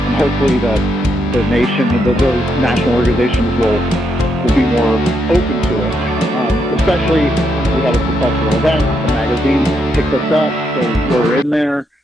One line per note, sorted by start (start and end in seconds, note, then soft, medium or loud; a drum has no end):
0.00 0.90 G1 medium
0.00 1.31 G2 medium
0.00 1.31 D3 medium
0.00 1.32 G3 loud
0.00 1.32 B3 medium
0.00 1.31 D4 medium
0.00 1.31 G4 loud
0.00 0.47 D5 loud
0.19 ride medium
0.48 snare loud
0.48 ride medium
0.74 1.13 D3 medium
0.74 1.14 G3 medium
0.74 1.14 B3 medium
0.74 kick medium
0.74 ride medium
1.05 1.30 D2 medium
1.05 kick loud
1.05 ride medium
1.32 1.59 G1 medium
1.32 1.59 G2 medium
1.32 1.60 D3 medium
1.32 1.61 G3 medium
1.32 1.61 B3 medium
1.32 1.60 D4 medium
1.32 1.60 G4 medium
1.32 ride medium
1.58 2.17 G2 medium
1.58 2.17 D3 medium
1.58 1.62 C#5 medium
1.62 2.18 G3 medium
1.62 2.18 B3 medium
1.62 2.18 D4 medium
1.62 2.19 G4 medium
1.62 1.90 D5 loud
1.62 snare medium
1.90 2.05 E5 medium
1.90 mid tom medium
2.05 2.18 D#5 medium
2.05 floor tom medium
2.15 3.18 F1 loud
2.15 3.60 F2 medium
2.15 3.61 C3 medium
2.15 2.99 F3 medium
2.15 3.61 F3 medium
2.15 3.00 A3 soft
2.15 2.77 C4 medium
2.15 2.42 F4 medium
2.15 2.42 A4 medium
2.15 2.42 C5 medium
2.15 2.32 D5 loud
2.15 kick loud
2.15 ride medium
2.20 3.63 A3 medium
2.20 3.62 C4 medium
2.20 3.60 F4 medium
2.20 cowbell medium
2.33 2.47 C5 medium
2.48 3.40 F4 medium
2.48 2.61 A4 medium
2.48 3.40 A4 medium
2.48 3.40 D5 medium
2.48 ride medium
2.62 2.75 C5 loud
2.76 3.88 C4 medium
2.76 3.89 A4 loud
2.76 snare loud
2.76 ride medium
2.76 cowbell medium
3.05 kick medium
3.05 ride medium
3.05 cowbell medium
3.33 4.33 F1 medium
3.33 kick loud
3.33 ride medium
3.33 cowbell medium
3.61 3.90 C3 medium
3.61 3.90 F3 medium
3.61 3.92 A3 medium
3.61 3.90 C4 medium
3.61 3.89 F4 medium
3.61 ride medium
3.65 3.89 F2 medium
3.90 4.46 F2 medium
3.90 4.47 C3 medium
3.90 4.47 F3 medium
3.90 4.48 A3 medium
3.90 4.48 C4 medium
3.90 4.48 F4 medium
3.90 snare loud
3.90 ride medium
3.90 cowbell medium
4.19 4.43 F4 medium
4.19 4.43 A4 medium
4.19 4.43 C5 loud
4.19 kick medium
4.19 ride medium
4.19 cowbell medium
4.47 5.48 D2 medium
4.47 5.90 D3 medium
4.47 5.93 A3 loud
4.47 4.72 D4 medium
4.47 5.91 D4 medium
4.47 4.72 F#4 medium
4.47 5.89 F#4 medium
4.47 4.72 A4 loud
4.47 kick loud
4.47 ride loud
4.47 cowbell loud
4.77 5.70 D4 medium
4.77 5.69 F#4 medium
4.77 5.69 A4 medium
4.77 ride medium
5.05 snare loud
5.05 ride loud
5.05 cowbell medium
5.34 6.74 F#3 medium
5.34 6.75 A3 medium
5.34 6.75 D4 medium
5.34 kick medium
5.34 ride medium
5.34 cowbell medium
5.63 5.89 A1 medium
5.63 5.79 E4 medium
5.63 kick loud
5.63 ride loud
5.63 cowbell medium
5.81 5.93 A4 medium
5.90 6.17 D2 loud
5.90 6.21 A3 medium
5.90 6.19 D4 medium
5.90 6.18 F#4 medium
5.90 ride medium
5.95 6.18 D3 medium
5.95 6.07 C5 medium
6.03 6.07 C#5 medium
6.08 6.91 D5 loud
6.19 6.76 D3 medium
6.19 6.78 A3 medium
6.19 6.77 D4 medium
6.19 snare loud
6.19 ride medium
6.19 cowbell medium
6.23 6.78 F#4 medium
6.50 6.73 D4 medium
6.50 6.73 F#4 medium
6.50 6.73 B4 medium
6.50 kick medium
6.50 ride medium
6.50 cowbell medium
6.76 7.78 C#2 loud
6.76 8.20 C#3 medium
6.76 7.60 E3 medium
6.76 8.20 E3 medium
6.76 7.59 A3 soft
6.76 8.21 A3 loud
6.76 7.60 C#4 medium
6.76 7.02 C#4 medium
6.76 7.01 E4 medium
6.76 7.01 A4 medium
6.76 kick loud
6.76 ride medium
6.76 cowbell loud
6.80 8.21 C#4 medium
6.80 8.19 E4 loud
6.94 7.21 A4 medium
7.06 7.99 C#4 medium
7.06 7.99 E4 medium
7.06 7.99 F#4 medium
7.06 ride medium
7.22 7.64 G4 medium
7.37 snare loud
7.37 ride medium
7.37 cowbell medium
7.65 7.91 E3 medium
7.65 7.92 A3 soft
7.65 9.34 C#4 loud
7.65 9.35 A4 loud
7.65 kick medium
7.65 ride medium
7.65 cowbell medium
7.94 8.93 C#2 medium
7.94 kick loud
7.94 ride medium
7.94 cowbell loud
8.20 8.48 C#3 medium
8.20 8.49 E3 medium
8.20 8.50 A3 medium
8.20 8.49 C#4 medium
8.20 8.48 E4 medium
8.20 ride medium
8.49 9.06 C#3 medium
8.49 9.07 E3 medium
8.49 9.07 A3 medium
8.49 9.08 C#4 medium
8.49 snare loud
8.49 ride medium
8.49 cowbell medium
8.54 9.08 E4 medium
8.79 9.02 C#4 medium
8.79 9.02 E4 medium
8.79 9.03 G4 loud
8.79 kick medium
8.79 ride medium
8.79 cowbell medium
9.07 10.08 D2 loud
9.07 10.50 D3 loud
9.07 9.90 F#3 medium
9.07 9.90 A3 soft
9.07 10.51 A3 medium
9.07 9.31 D4 medium
9.07 9.91 D4 medium
9.07 10.50 D4 loud
9.07 9.31 F#4 medium
9.07 9.31 A4 loud
9.07 kick loud
9.07 ride loud
9.07 cowbell loud
9.11 10.49 F#4 loud
9.37 10.30 D4 medium
9.37 10.30 F#4 medium
9.37 10.30 A4 medium
9.37 ride medium
9.65 snare loud
9.65 ride loud
9.65 cowbell medium
9.94 10.09 C5 loud
9.94 kick medium
9.94 ride medium
9.94 cowbell medium
10.11 10.24 D5 loud
10.19 10.48 F#3 soft
10.19 10.49 A3 soft
10.19 10.49 D4 medium
10.19 10.22 D#5 medium
10.23 11.07 E5 loud
10.50 10.79 D3 medium
10.50 10.79 A3 medium
10.50 10.79 D4 medium
10.50 10.78 F#4 medium
10.80 11.36 D3 medium
10.80 11.37 A3 medium
10.80 11.37 D4 medium
10.80 snare medium
10.84 11.38 F#4 medium
10.95 kick medium
11.06 11.29 C4 medium
11.06 11.30 D4 medium
11.06 11.36 F#4 loud
11.06 11.27 D5 loud
11.06 snare medium
11.10 11.34 D4 medium
11.10 11.31 E4 medium
11.10 11.33 F4 medium
11.10 11.34 F#4 medium
11.10 11.34 A4 medium
11.17 11.35 G4 medium
11.17 11.36 A4 medium
11.21 11.35 B4 medium
11.21 11.39 C5 medium
11.21 snare medium
11.28 11.40 D5 medium
11.28 11.41 E5 medium
11.33 11.42 G3 loud
11.33 11.42 D4 medium
11.33 11.42 G4 medium
11.33 11.42 B4 medium
11.33 11.42 F5 medium
11.33 11.42 G5 medium
11.38 11.42 B3 loud
11.38 11.42 D4 medium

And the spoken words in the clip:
And hopefully the the nation, the, those national organizations will will be more open to it, um, especially we had a successful event. The magazine picked us up, so we're in there.